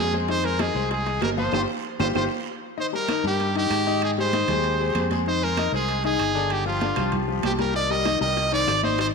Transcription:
Already playing: fingered electric bass F2, trumpet G#4
0.13 grand piano G#3 G#4 C5, high bongo, high conga, short guiro
0.28 grand piano D#3 D#4 D#5, trumpet C5, high bongo, high conga, high timbale, long guiro
0.44 grand piano G#3 G#4 C5, trumpet A#4, high conga, high timbale
0.59 grand piano D#3 D#4 D#5, trumpet G#4, high bongo, high conga, high timbale, short guiro, claves
0.75 fingered electric bass C2, grand piano G#3 G#4 C5, high bongo, high conga, short guiro
0.91 trumpet G#4, high bongo, high conga, high timbale, long guiro
1.06 grand piano D#3 D#4 D#5, high bongo, high conga, high timbale
1.22 fingered electric bass G1, trumpet A#4, high bongo, low bongo, high conga, high timbale, low timbale, short guiro, claves
1.37 grand piano F3 F4 F5, trumpet C5, high bongo, high conga, short guiro
1.52 fingered electric bass G1, grand piano F4 G4 C5, trumpet C5, low bongo, high conga, high timbale, long guiro, claves
1.99 fingered electric bass G1, grand piano F4 G4 C5, trumpet C5, low bongo, high conga, high timbale, long guiro, claves
2.15 fingered electric bass G1, grand piano F4 G4 C5, trumpet C5, low bongo, high conga, high timbale, long guiro, claves
2.77 grand piano D#3 D#4 D#5, trumpet C5, high conga, long guiro
2.93 grand piano G3 G4 A#4, trumpet A#4, high conga
3.08 grand piano D#3 D#4 D#5, high conga, high timbale, short guiro, claves
3.24 fingered electric bass G2, grand piano G3 G4 A#4, trumpet G4, short guiro
3.40 high conga, high timbale, long guiro
3.55 grand piano D#3 D#4 D#5, trumpet G4, high conga, high timbale
3.70 fingered electric bass G#2, high conga, high timbale, short guiro, claves
3.87 grand piano D#3 D#4 D#5, short guiro
4.02 trumpet G#4, high conga, high timbale, long guiro, claves
4.18 grand piano G3 G4 G#4, trumpet C5, high conga
4.33 grand piano D#3 D#4 D#5, high conga, high timbale, short guiro
4.48 fingered electric bass D#2, grand piano G#3 G4 G#4, high conga, low conga, high timbale, short guiro, claves
4.64 high conga, high timbale, long guiro
4.80 grand piano G#3 G4 G#4, high conga
4.95 fingered electric bass F2, high conga, high timbale, short guiro, claves
5.11 grand piano G#3 G#4 C5, high conga, high timbale, short guiro
5.26 grand piano D#3 D#4 D#5, trumpet C5, long guiro
5.42 grand piano G#3 G#4 C5, trumpet A#4, high conga
5.57 grand piano D#3 D#4 D#5, high conga, high timbale, short guiro, claves
5.72 fingered electric bass C2, grand piano G#3 G#4 C5, trumpet G#4, short guiro
5.88 high conga, high timbale, long guiro
6.04 grand piano D#3 D#4 D#5, trumpet G#4, high conga, high timbale
6.19 fingered electric bass G1, high conga, high timbale, short guiro, claves
6.35 grand piano D3 D4 D5, short guiro
6.50 trumpet G4, high conga, high timbale, long guiro, claves
6.66 grand piano F3 F4 G4, trumpet F4, high conga
6.80 grand piano D3 D4 D5, high conga, high timbale, short guiro
6.96 fingered electric bass C2, grand piano F3 F4 G4, high conga, low conga, high timbale, short guiro, claves
7.12 high conga, low conga, high timbale, long guiro
7.28 grand piano F3 F4 G4, high conga
7.43 fingered electric bass C2, trumpet G4, high conga, high timbale, low timbale, short guiro, claves
7.59 grand piano G3 G4 A#4, trumpet A#4, high conga, high timbale, short guiro
7.74 grand piano D#3 D#4 D#5, trumpet D5, high bongo, high conga, long guiro
7.90 grand piano G3 G4 A#4, trumpet D#5, high conga
8.05 grand piano D#3 D#4 D#5, high bongo, high conga, high timbale, short guiro, claves
8.21 fingered electric bass C2, grand piano G3 G4 A#4, trumpet D#5, short guiro
8.37 high bongo, high conga, high timbale
8.52 grand piano D#3 D#4 C5, trumpet D5, high conga, high timbale
8.67 fingered electric bass G#1, high bongo, low bongo, high conga, high timbale, short guiro, claves
8.83 grand piano D#3 D#4 D#5, trumpet C5, high conga, short guiro
8.99 trumpet C5, high bongo, high timbale, long guiro, claves

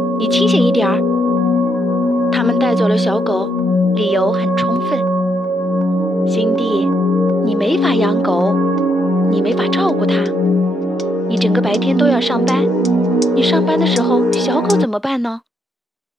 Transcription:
Already playing: analog synth pad F#3 B3 C#4 D#4 G#4 A#4, synth texture C#5
0.63 closed hi-hat
1.00 closed hi-hat
1.37 closed hi-hat
2.11 closed hi-hat
2.48 closed hi-hat
2.85 closed hi-hat
3.59 closed hi-hat
3.96 closed hi-hat
4.33 closed hi-hat
5.07 closed hi-hat
5.27 analog synth pad C#4 A#4
5.44 closed hi-hat
5.50 analog synth pad D#4
5.76 analog synth pad G#4
5.81 closed hi-hat
6.55 closed hi-hat
6.93 closed hi-hat
7.29 closed hi-hat
8.04 closed hi-hat
8.41 closed hi-hat
8.78 closed hi-hat
9.52 closed hi-hat
9.89 closed hi-hat
10.26 closed hi-hat
11.00 closed hi-hat
11.18 analog synth pad B3
11.37 closed hi-hat
11.74 closed hi-hat
12.48 closed hi-hat
12.85 closed hi-hat
13.22 closed hi-hat
13.96 closed hi-hat
14.33 closed hi-hat
14.70 closed hi-hat

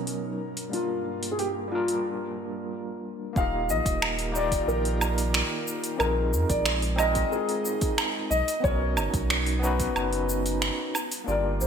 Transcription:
Already playing: analog synth pad B2 F#3 C#4 D#4 A#4, tine electric piano F#3 B3 C#4 D#4 A#4
0.07 open hi-hat
0.39 analog synth pad G2 G3 D4 F4
0.57 open hi-hat
0.69 tine electric piano G3 A#3 D4, grand piano F4, open hi-hat
0.75 tine electric piano F4 A#4
1.23 open hi-hat
1.31 grand piano G#4
1.39 grand piano G4, open hi-hat
1.68 tine electric piano G3 A#3 D4, grand piano F4
1.73 tine electric piano F4 A#4
1.88 open hi-hat
3.33 sub bass D#1, analog synth pad D#3 F4 G4 A#4, tine electric piano A#3 D#4 F4, kick, shaker
3.37 tine electric piano G4 D#5, grand piano F5
3.69 sub bass A#1, grand piano D#5, shaker
3.86 sub bass D#1, kick, open hi-hat, shaker
4.02 finger snap, low woodblock, shaker
4.19 open hi-hat
4.32 tine electric piano A#3 D#4 F4, grand piano D5, shaker
4.37 tine electric piano G4 D5
4.52 kick, open hi-hat, shaker
4.68 sub bass A#1, grand piano A#4, shaker
4.85 open hi-hat
5.01 low woodblock, shaker
5.18 open hi-hat, shaker
5.34 finger snap, shaker
5.67 shaker
5.84 open hi-hat, shaker
5.97 sub bass A#1, analog synth pad G#3 D#4, tine electric piano C4 D#4 F4, grand piano A#4, low woodblock, shaker
6.02 tine electric piano G#4 A#4
6.33 sub bass F2, shaker
6.49 sub bass A#1, grand piano D5, kick, open hi-hat, shaker
6.66 finger snap, shaker
6.82 open hi-hat
6.96 tine electric piano C4 D#4 F4, grand piano D#5, low woodblock, shaker
7.01 tine electric piano G#4 A#4
7.15 kick, open hi-hat, shaker
7.32 grand piano G#4, shaker
7.49 open hi-hat
7.65 shaker
7.81 kick, open hi-hat, shaker
7.98 finger snap, low woodblock, shaker
8.30 sub bass B1, analog synth pad B3, grand piano D#5, shaker
8.48 open hi-hat, shaker
8.60 sub bass B1, tine electric piano B3 C#4 D#4, grand piano C#5, kick
8.65 tine electric piano F#4 A#4, shaker
8.97 sub bass F#1, low woodblock, shaker
9.14 sub bass B1, kick, open hi-hat, shaker
9.30 finger snap, shaker
9.47 open hi-hat
9.59 tine electric piano B3 C#4 D#4, grand piano B4, shaker
9.65 tine electric piano F#4 B4
9.80 kick, open hi-hat, shaker
9.96 sub bass F#1, low woodblock, shaker
10.13 open hi-hat
10.29 shaker
10.46 open hi-hat, shaker
10.62 finger snap, shaker
10.95 analog synth pad G3 F4, low woodblock, shaker
11.12 open hi-hat, shaker
11.24 sub bass G1, tine electric piano A#3 D4 F4, grand piano D5, shaker
11.29 tine electric piano G4 A#4
11.61 sub bass D2, grand piano C5, shaker

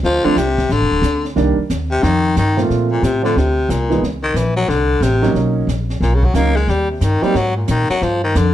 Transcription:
0.03 upright bass D2, baritone saxophone F3, brush sweep, snare
0.24 baritone saxophone D3, grand piano F3 A3 C4 D4, muted upright bass stroke
0.36 upright bass C2, baritone saxophone C3, snare, hi-hat pedal
0.58 kick, snare
0.69 upright bass A1, baritone saxophone D3, brush sweep, snare
0.81 upright bass F1
0.91 upright bass D1
1.02 upright bass D2, snare, hi-hat pedal
1.25 snare
1.36 upright bass C2, grand piano D#3 G3 A#3 D4, brush sweep, snare
1.58 muted upright bass stroke
1.70 upright bass D#2, snare, hi-hat pedal
1.91 baritone saxophone C3
2.03 upright bass F2, baritone saxophone D#3, brush sweep, snare
2.36 upright bass G2, baritone saxophone D#3, snare, hi-hat pedal
2.57 grand piano A#2 F3 A3 C4 F4, snare
2.70 upright bass A#2, brush sweep, snare
2.92 baritone saxophone A#2
3.02 upright bass A2, baritone saxophone C3, snare, hi-hat pedal
3.22 baritone saxophone D3, grand piano F3 A3 C4 D4, snare
3.36 upright bass D2, baritone saxophone C3, brush sweep, snare
3.69 upright bass C2, baritone saxophone A#2, snare, hi-hat pedal
3.90 grand piano E3 G#3 B3 D#4, snare
4.02 upright bass C#2, brush sweep, snare
4.23 baritone saxophone D#3
4.34 upright bass A#1, baritone saxophone E3, snare, hi-hat pedal
4.56 baritone saxophone F#3, snare
4.68 upright bass C2, baritone saxophone D3, brush sweep, snare
5.01 upright bass A1, baritone saxophone C3, snare, hi-hat pedal
5.22 grand piano F#3 A#3 C#4 D#4, snare
5.34 upright bass B1, brush sweep, snare
5.67 upright bass A#1, snare, hi-hat pedal
5.90 snare
6.00 upright bass B1, baritone saxophone A#2, brush sweep, snare
6.15 baritone saxophone C#3
6.23 baritone saxophone F#3, kick
6.34 upright bass C#2, grand piano F#3 A#3 C#4 D#4, baritone saxophone A#3, snare, hi-hat pedal
6.56 baritone saxophone G#3, snare
6.67 upright bass D#2, baritone saxophone G3, brush sweep, snare
6.90 baritone saxophone C3
7.01 upright bass G2, baritone saxophone D#3, snare, hi-hat pedal
7.22 grand piano F#3 A#3 C4 D#4, baritone saxophone G3, muted upright bass stroke, snare
7.35 upright bass G#2, baritone saxophone F#3, brush sweep, snare
7.57 baritone saxophone A#2
7.68 upright bass A#2, baritone saxophone D#3, snare, hi-hat pedal
7.89 baritone saxophone F#3, muted upright bass stroke, snare
8.02 upright bass G2, baritone saxophone F3, brush sweep, snare
8.24 baritone saxophone D#3
8.35 upright bass F2, baritone saxophone D3, snare, hi-hat pedal

